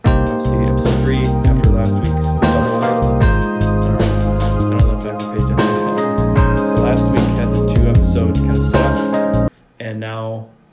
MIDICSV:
0, 0, Header, 1, 5, 480
1, 0, Start_track
1, 0, Tempo, 789474
1, 36, Time_signature, 4, 2, 24, 8
1, 5764, End_track
2, 0, Start_track
2, 0, Title_t, "Analog synth pad"
2, 0, Program_c, 0, 89
2, 39, Note_on_c, 0, 70, 75
2, 39, Note_on_c, 0, 79, 68
2, 39, Note_on_c, 0, 84, 67
2, 41, Note_on_c, 0, 87, 85
2, 1938, Note_off_c, 0, 70, 0
2, 1938, Note_off_c, 0, 79, 0
2, 1955, Note_on_c, 0, 68, 79
2, 1956, Note_on_c, 0, 77, 72
2, 3614, Note_off_c, 0, 87, 0
2, 3619, Note_off_c, 0, 77, 0
2, 3630, Note_on_c, 0, 87, 86
2, 3635, Note_on_c, 0, 61, 70
2, 4583, Note_off_c, 0, 87, 0
2, 4598, Note_on_c, 0, 89, 90
2, 5764, Note_off_c, 0, 61, 0
2, 5764, Note_off_c, 0, 68, 0
2, 5764, Note_off_c, 0, 84, 0
2, 5764, Note_off_c, 0, 89, 0
2, 5764, End_track
3, 0, Start_track
3, 0, Title_t, "Tine electric piano"
3, 0, Program_c, 1, 4
3, 26, Note_on_c, 1, 58, 94
3, 32, Note_on_c, 1, 63, 92
3, 38, Note_on_c, 1, 67, 89
3, 44, Note_on_c, 1, 72, 105
3, 146, Control_c, 1, 64, 127
3, 1443, Note_off_c, 1, 58, 0
3, 1446, Note_off_c, 1, 63, 0
3, 1449, Note_off_c, 1, 67, 0
3, 1452, Note_off_c, 1, 72, 0
3, 1473, Note_on_c, 1, 58, 95
3, 1476, Note_on_c, 1, 63, 84
3, 1479, Note_on_c, 1, 67, 87
3, 1482, Note_on_c, 1, 72, 104
3, 1686, Note_off_c, 1, 58, 0
3, 1688, Note_off_c, 1, 63, 0
3, 1690, Note_off_c, 1, 67, 0
3, 1691, Note_off_c, 1, 72, 0
3, 1715, Note_on_c, 1, 58, 79
3, 1718, Note_on_c, 1, 63, 71
3, 1721, Note_on_c, 1, 67, 70
3, 1723, Note_on_c, 1, 77, 82
3, 1928, Note_off_c, 1, 58, 0
3, 1929, Note_off_c, 1, 63, 0
3, 1930, Note_off_c, 1, 67, 0
3, 1931, Note_off_c, 1, 77, 0
3, 1947, Note_on_c, 1, 56, 100
3, 1951, Note_on_c, 1, 63, 87
3, 1959, Note_on_c, 1, 65, 88
3, 1963, Control_c, 1, 64, 0
3, 1963, Note_on_c, 1, 72, 106
3, 2074, Control_c, 1, 64, 127
3, 3363, Note_off_c, 1, 56, 0
3, 3365, Note_off_c, 1, 63, 0
3, 3370, Note_off_c, 1, 65, 0
3, 3371, Note_off_c, 1, 72, 0
3, 3389, Note_on_c, 1, 56, 94
3, 3394, Note_on_c, 1, 63, 86
3, 3395, Note_on_c, 1, 65, 84
3, 3398, Note_on_c, 1, 72, 103
3, 3605, Note_off_c, 1, 56, 0
3, 3607, Note_off_c, 1, 63, 0
3, 3607, Note_off_c, 1, 65, 0
3, 3609, Note_off_c, 1, 72, 0
3, 3627, Note_on_c, 1, 56, 77
3, 3631, Note_on_c, 1, 61, 69
3, 3634, Note_on_c, 1, 63, 66
3, 3638, Note_on_c, 1, 75, 86
3, 3643, Control_c, 1, 64, 0
3, 3736, Control_c, 1, 64, 127
3, 3844, Note_off_c, 1, 56, 0
3, 3845, Note_off_c, 1, 61, 0
3, 3847, Note_off_c, 1, 63, 0
3, 3849, Note_off_c, 1, 75, 0
3, 3865, Note_on_c, 1, 56, 98
3, 3868, Note_on_c, 1, 61, 88
3, 3876, Note_on_c, 1, 63, 91
3, 3880, Note_on_c, 1, 72, 104
3, 5282, Note_off_c, 1, 56, 0
3, 5284, Note_off_c, 1, 61, 0
3, 5288, Note_off_c, 1, 63, 0
3, 5290, Note_off_c, 1, 72, 0
3, 5310, Note_on_c, 1, 56, 89
3, 5312, Note_on_c, 1, 61, 82
3, 5316, Note_on_c, 1, 63, 86
3, 5318, Note_on_c, 1, 72, 105
3, 5525, Note_off_c, 1, 56, 0
3, 5526, Note_off_c, 1, 61, 0
3, 5528, Note_off_c, 1, 63, 0
3, 5529, Note_off_c, 1, 72, 0
3, 5550, Note_on_c, 1, 56, 80
3, 5553, Note_on_c, 1, 61, 67
3, 5554, Note_on_c, 1, 63, 69
3, 5558, Note_on_c, 1, 75, 80
3, 5764, Note_off_c, 1, 56, 0
3, 5764, Note_off_c, 1, 61, 0
3, 5764, Note_off_c, 1, 63, 0
3, 5764, Note_off_c, 1, 75, 0
3, 5764, End_track
4, 0, Start_track
4, 0, Title_t, "Fingered electric bass"
4, 0, Program_c, 2, 33
4, 35, Note_on_c, 2, 36, 94
4, 140, Note_off_c, 2, 36, 0
4, 274, Note_on_c, 2, 36, 86
4, 479, Note_off_c, 2, 36, 0
4, 514, Note_on_c, 2, 36, 80
4, 847, Note_off_c, 2, 36, 0
4, 878, Note_on_c, 2, 48, 99
4, 978, Note_off_c, 2, 48, 0
4, 995, Note_on_c, 2, 43, 84
4, 1199, Note_off_c, 2, 43, 0
4, 1234, Note_on_c, 2, 39, 91
4, 1439, Note_off_c, 2, 39, 0
4, 1474, Note_on_c, 2, 39, 94
4, 1579, Note_off_c, 2, 39, 0
4, 1835, Note_on_c, 2, 36, 88
4, 1936, Note_off_c, 2, 36, 0
4, 1954, Note_on_c, 2, 32, 88
4, 2059, Note_off_c, 2, 32, 0
4, 2191, Note_on_c, 2, 32, 92
4, 2397, Note_off_c, 2, 32, 0
4, 2430, Note_on_c, 2, 32, 81
4, 2765, Note_off_c, 2, 32, 0
4, 2794, Note_on_c, 2, 44, 104
4, 2895, Note_off_c, 2, 44, 0
4, 3273, Note_on_c, 2, 36, 86
4, 3375, Note_off_c, 2, 36, 0
4, 3757, Note_on_c, 2, 34, 80
4, 3857, Note_off_c, 2, 34, 0
4, 3873, Note_on_c, 2, 34, 97
4, 3979, Note_off_c, 2, 34, 0
4, 4114, Note_on_c, 2, 34, 90
4, 4319, Note_off_c, 2, 34, 0
4, 4355, Note_on_c, 2, 34, 81
4, 4688, Note_off_c, 2, 34, 0
4, 4717, Note_on_c, 2, 46, 110
4, 4817, Note_off_c, 2, 46, 0
4, 4833, Note_on_c, 2, 41, 88
4, 5038, Note_off_c, 2, 41, 0
4, 5076, Note_on_c, 2, 37, 88
4, 5280, Note_off_c, 2, 37, 0
4, 5312, Note_on_c, 2, 37, 95
4, 5418, Note_off_c, 2, 37, 0
4, 5676, Note_on_c, 2, 34, 87
4, 5764, Note_off_c, 2, 34, 0
4, 5764, End_track
5, 0, Start_track
5, 0, Title_t, "Drums"
5, 35, Note_on_c, 9, 42, 75
5, 36, Note_on_c, 9, 36, 105
5, 96, Note_off_c, 9, 36, 0
5, 96, Note_off_c, 9, 42, 0
5, 160, Note_on_c, 9, 42, 54
5, 220, Note_off_c, 9, 42, 0
5, 269, Note_on_c, 9, 42, 108
5, 330, Note_off_c, 9, 42, 0
5, 400, Note_on_c, 9, 42, 55
5, 461, Note_off_c, 9, 42, 0
5, 519, Note_on_c, 9, 38, 109
5, 519, Note_on_c, 9, 42, 70
5, 580, Note_off_c, 9, 38, 0
5, 580, Note_off_c, 9, 42, 0
5, 638, Note_on_c, 9, 42, 57
5, 699, Note_off_c, 9, 42, 0
5, 754, Note_on_c, 9, 42, 99
5, 814, Note_off_c, 9, 42, 0
5, 878, Note_on_c, 9, 36, 98
5, 884, Note_on_c, 9, 42, 54
5, 939, Note_off_c, 9, 36, 0
5, 945, Note_off_c, 9, 42, 0
5, 996, Note_on_c, 9, 36, 118
5, 996, Note_on_c, 9, 42, 70
5, 1056, Note_off_c, 9, 36, 0
5, 1057, Note_off_c, 9, 42, 0
5, 1124, Note_on_c, 9, 42, 57
5, 1185, Note_off_c, 9, 42, 0
5, 1243, Note_on_c, 9, 42, 101
5, 1304, Note_off_c, 9, 42, 0
5, 1361, Note_on_c, 9, 42, 53
5, 1422, Note_off_c, 9, 42, 0
5, 1474, Note_on_c, 9, 38, 126
5, 1474, Note_on_c, 9, 42, 73
5, 1535, Note_off_c, 9, 38, 0
5, 1535, Note_off_c, 9, 42, 0
5, 1598, Note_on_c, 9, 42, 54
5, 1600, Note_on_c, 9, 38, 32
5, 1659, Note_off_c, 9, 42, 0
5, 1660, Note_off_c, 9, 38, 0
5, 1716, Note_on_c, 9, 42, 97
5, 1777, Note_off_c, 9, 42, 0
5, 1837, Note_on_c, 9, 42, 54
5, 1898, Note_off_c, 9, 42, 0
5, 1955, Note_on_c, 9, 36, 115
5, 1956, Note_on_c, 9, 42, 77
5, 2016, Note_off_c, 9, 36, 0
5, 2017, Note_off_c, 9, 42, 0
5, 2072, Note_on_c, 9, 42, 49
5, 2132, Note_off_c, 9, 42, 0
5, 2193, Note_on_c, 9, 42, 100
5, 2253, Note_off_c, 9, 42, 0
5, 2320, Note_on_c, 9, 42, 52
5, 2381, Note_off_c, 9, 42, 0
5, 2429, Note_on_c, 9, 38, 106
5, 2434, Note_on_c, 9, 42, 80
5, 2490, Note_off_c, 9, 38, 0
5, 2495, Note_off_c, 9, 42, 0
5, 2555, Note_on_c, 9, 42, 64
5, 2616, Note_off_c, 9, 42, 0
5, 2674, Note_on_c, 9, 38, 38
5, 2674, Note_on_c, 9, 42, 104
5, 2734, Note_off_c, 9, 38, 0
5, 2735, Note_off_c, 9, 42, 0
5, 2796, Note_on_c, 9, 42, 53
5, 2857, Note_off_c, 9, 42, 0
5, 2914, Note_on_c, 9, 36, 119
5, 2914, Note_on_c, 9, 42, 73
5, 2975, Note_off_c, 9, 36, 0
5, 2975, Note_off_c, 9, 42, 0
5, 3040, Note_on_c, 9, 42, 54
5, 3101, Note_off_c, 9, 42, 0
5, 3156, Note_on_c, 9, 42, 102
5, 3217, Note_off_c, 9, 42, 0
5, 3276, Note_on_c, 9, 42, 50
5, 3337, Note_off_c, 9, 42, 0
5, 3397, Note_on_c, 9, 38, 127
5, 3397, Note_on_c, 9, 42, 80
5, 3457, Note_off_c, 9, 38, 0
5, 3458, Note_off_c, 9, 42, 0
5, 3517, Note_on_c, 9, 42, 54
5, 3578, Note_off_c, 9, 42, 0
5, 3633, Note_on_c, 9, 42, 93
5, 3694, Note_off_c, 9, 42, 0
5, 3756, Note_on_c, 9, 42, 51
5, 3817, Note_off_c, 9, 42, 0
5, 3874, Note_on_c, 9, 36, 113
5, 3875, Note_on_c, 9, 42, 71
5, 3935, Note_off_c, 9, 36, 0
5, 3936, Note_off_c, 9, 42, 0
5, 3995, Note_on_c, 9, 42, 56
5, 4056, Note_off_c, 9, 42, 0
5, 4114, Note_on_c, 9, 42, 98
5, 4174, Note_off_c, 9, 42, 0
5, 4237, Note_on_c, 9, 42, 59
5, 4297, Note_off_c, 9, 42, 0
5, 4351, Note_on_c, 9, 42, 77
5, 4358, Note_on_c, 9, 38, 105
5, 4412, Note_off_c, 9, 42, 0
5, 4419, Note_off_c, 9, 38, 0
5, 4475, Note_on_c, 9, 42, 57
5, 4535, Note_off_c, 9, 42, 0
5, 4590, Note_on_c, 9, 42, 89
5, 4650, Note_off_c, 9, 42, 0
5, 4713, Note_on_c, 9, 42, 60
5, 4717, Note_on_c, 9, 36, 108
5, 4774, Note_off_c, 9, 42, 0
5, 4778, Note_off_c, 9, 36, 0
5, 4831, Note_on_c, 9, 42, 77
5, 4834, Note_on_c, 9, 36, 123
5, 4892, Note_off_c, 9, 42, 0
5, 4895, Note_off_c, 9, 36, 0
5, 4959, Note_on_c, 9, 42, 60
5, 5019, Note_off_c, 9, 42, 0
5, 5073, Note_on_c, 9, 42, 105
5, 5134, Note_off_c, 9, 42, 0
5, 5195, Note_on_c, 9, 42, 56
5, 5256, Note_off_c, 9, 42, 0
5, 5313, Note_on_c, 9, 38, 127
5, 5319, Note_on_c, 9, 42, 74
5, 5374, Note_off_c, 9, 38, 0
5, 5380, Note_off_c, 9, 42, 0
5, 5439, Note_on_c, 9, 38, 36
5, 5439, Note_on_c, 9, 42, 51
5, 5499, Note_off_c, 9, 42, 0
5, 5500, Note_off_c, 9, 38, 0
5, 5555, Note_on_c, 9, 42, 89
5, 5616, Note_off_c, 9, 42, 0
5, 5675, Note_on_c, 9, 42, 56
5, 5736, Note_off_c, 9, 42, 0
5, 5764, End_track
0, 0, End_of_file